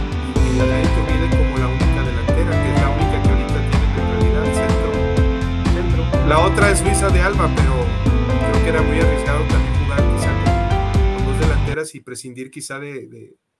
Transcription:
Already playing: overdriven electric guitar G2 D3 G3 B3 D4, grand piano D3 G3 B3 G4 G5
0.11 overdriven electric guitar G3 B3 D4 G4, closed hi-hat, floor tom
0.35 fretless electric bass A1, overdriven electric guitar A2 A3 C4 E4 B4, grand piano C3 A3 B4, french horn section C3 C4, kick, open hi-hat, crash
0.59 grand piano C4 C5, overdriven electric guitar C4 E4 B4, floor tom, open hi-hat
0.71 grand piano E4 E5
0.83 overdriven electric guitar A3 C4 E4 B4, kick, snare, clap, open hi-hat, tambourine
1.07 fretless electric bass A1, grand piano C4 C5, overdriven electric guitar C4 E4 B4, floor tom, open hi-hat
1.31 overdriven electric guitar A2 A3 C4 E4 B4, grand piano C4 C5, kick, open hi-hat
1.55 fretless electric bass B1, overdriven electric guitar C4 E4 B4, open hi-hat
1.79 fretless electric bass B1, french horn section E3 E4, overdriven electric guitar A3 C4 E4 B4, kick, snare, clap, open hi-hat, tambourine
2.04 fretless electric bass F1, overdriven electric guitar C4 E4 B4, floor tom, open hi-hat
2.28 fretless electric bass G1, french horn section D3 D4, grand piano G3 A3 B3 D4 D5, overdriven electric guitar G3 B3 D4 A4, kick, open hi-hat
2.52 overdriven electric guitar B3 D4 A4, grand piano E4 E5, floor tom, open hi-hat
2.75 overdriven electric guitar G3 B3 D4, grand piano F4 F5, kick, snare, clap, open hi-hat, tambourine
2.80 overdriven electric guitar A4
2.99 fretless electric bass G1, overdriven electric guitar B3 A4, grand piano G4 G5, floor tom, open hi-hat
3.04 overdriven electric guitar D4
3.24 grand piano G3 A3 B3, overdriven electric guitar G3 B3 D4 A4, kick, open hi-hat
3.49 fretless electric bass A1, overdriven electric guitar B3 D4 A4, open hi-hat
3.72 fretless electric bass G1, overdriven electric guitar G3 B3 D4 A4, kick, snare, clap, open hi-hat, tambourine
3.96 fretless electric bass F1, grand piano F3 A3 C4, french horn section A3 A4, overdriven electric guitar C4 F4 A4, floor tom, open hi-hat
4.21 overdriven electric guitar F3 A3 C4 F4 A4, kick, open hi-hat
4.44 grand piano C4 C5, overdriven electric guitar F4 A4, floor tom, open hi-hat
4.48 overdriven electric guitar C4
4.56 grand piano E4 E5
4.68 grand piano F3 A3 C4, overdriven electric guitar A3 C4 F4 A4, kick, snare, clap, open hi-hat, tambourine
4.92 fretless electric bass F1, grand piano C4 C5, overdriven electric guitar C4 F4 A4, floor tom, open hi-hat
5.16 overdriven electric guitar F3 A3 C4 F4 A4, grand piano C4 C5, kick, open hi-hat
5.41 fretless electric bass F1, overdriven electric guitar C4 F4 A4, open hi-hat
5.64 fretless electric bass A1, french horn section F3 F4, overdriven electric guitar A3 C4 F4 A4, kick, snare, clap, open hi-hat, tambourine
5.89 fretless electric bass B1, overdriven electric guitar C4 F4 A4, floor tom, open hi-hat
6.12 fretless electric bass C2, overdriven electric guitar C3 E3 G3 C4 E4 C5, grand piano E3 G3 C4 D4 D5, french horn section E3 E4, kick, open hi-hat
6.37 overdriven electric guitar G3 C4 E4 C5, grand piano E4 E5, floor tom, open hi-hat
6.60 overdriven electric guitar G3 C4 E4 C5, grand piano F4 F5, kick, snare, clap, open hi-hat, tambourine
6.85 fretless electric bass C2, overdriven electric guitar G3 C4 E4 C5, grand piano G4 G5, floor tom, open hi-hat
7.09 overdriven electric guitar C3 E3 G3 C4 E4 C5, kick, open hi-hat
7.33 fretless electric bass C2, grand piano E3 G3 C4, overdriven electric guitar G3 C4 E4 C5, open hi-hat
7.46 snare
7.57 fretless electric bass D2, overdriven electric guitar G3 C4 E4 C5, kick, snare, clap, open hi-hat, tambourine
7.81 fretless electric bass G1, overdriven electric guitar G3 C4 E4 C5, floor tom, open hi-hat
8.05 fretless electric bass A1, overdriven electric guitar A2 A3 C4 E4 B4, grand piano C3 A3 B3, french horn section A3 A4, kick, open hi-hat
8.29 grand piano C4 C5, overdriven electric guitar C4 E4 B4, floor tom, open hi-hat
8.41 grand piano E4 E5
8.54 overdriven electric guitar A3 C4 E4 B4, kick, snare, clap, open hi-hat, tambourine
8.77 fretless electric bass A1, grand piano C4 C5, overdriven electric guitar C4 E4 B4, floor tom, open hi-hat
9.01 overdriven electric guitar A2 A3 C4 E4 B4, grand piano C4 C5, kick, open hi-hat
9.25 fretless electric bass B1, overdriven electric guitar C4 E4 B4, open hi-hat
9.49 fretless electric bass B1, overdriven electric guitar A3 C4 E4 B4, kick, snare, clap, open hi-hat, tambourine
9.73 fretless electric bass F1, overdriven electric guitar C4 E4 B4, floor tom, open hi-hat
9.97 fretless electric bass G1, french horn section F3 F4, overdriven electric guitar G3 B3 D4 A4, grand piano G3 A3 B3 D4 D5, kick, open hi-hat
10.21 overdriven electric guitar B3 D4 A4, grand piano E4 E5, floor tom, open hi-hat
10.45 overdriven electric guitar G3 B3 D4 A4, grand piano F4 F5, kick, snare, clap, open hi-hat, tambourine
10.70 fretless electric bass G1, overdriven electric guitar B3 D4 A4, grand piano G4 G5, floor tom, open hi-hat
10.94 overdriven electric guitar G3 B3 D4 A4, french horn section G3 G4, kick, open hi-hat
11.18 fretless electric bass A1, overdriven electric guitar B3 D4 A4, open hi-hat
11.42 fretless electric bass G1, overdriven electric guitar G3 B3 D4 A4, kick, snare, clap, open hi-hat, tambourine
11.66 fretless electric bass F1, french horn section A3 A4, overdriven electric guitar C4 F4 A4, floor tom, open hi-hat

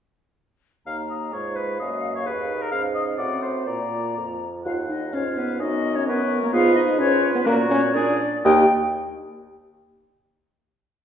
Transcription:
0.86 bassoon D#2, french horn A#3, clarinet D#4, oboe F5, flute A#5
1.10 oboe D#5
1.32 bassoon G#2, french horn G#3, clarinet F4, oboe C#5, flute F5
1.56 oboe B4
1.80 bassoon F#2, french horn A#3, clarinet F#4, oboe D#5
2.15 oboe C#5
2.26 bassoon D#2, french horn D#4, clarinet G#4, oboe B4
2.61 oboe A#4
2.71 bassoon G#2, french horn C#4, flute F5, oboe F5
2.95 oboe D#5
3.17 bassoon A2, french horn C4, clarinet F#4, oboe D5, flute F#5
3.42 oboe C5
3.66 bassoon A#2, french horn A#3, clarinet F4, oboe D5, flute A#5
4.17 bassoon F2
4.65 bassoon D#2, french horn F4, flute F5, oboe F#5
4.89 french horn D#4, flute D#5
5.12 bassoon G#2, french horn C#4, clarinet F4, flute C#5, oboe F5
5.37 french horn B3, flute B4
5.59 bassoon F#2, french horn D#4, clarinet F#4, oboe D#5, flute D#5
5.95 french horn C#4, flute C#5
6.06 french horn B3, clarinet A#4, flute B4, oboe C#5
6.41 french horn A#3, flute A#4
6.52 bassoon G#2, french horn F4, clarinet G#4, oboe B4, flute F5
6.75 french horn D#4, flute D#5
6.98 bassoon G#2, french horn C#4, clarinet F4, oboe B4, flute C#5
7.34 french horn B3, flute B4
7.46 bassoon A#2, french horn A#3, oboe F#4, clarinet F#4, flute A#4
7.69 french horn C#4, flute C#5
7.94 bassoon A#2, french horn D4, oboe G#4, clarinet A#4, flute D5
8.44 bassoon D#2, clarinet A#3, french horn G4, oboe D#5, flute G5

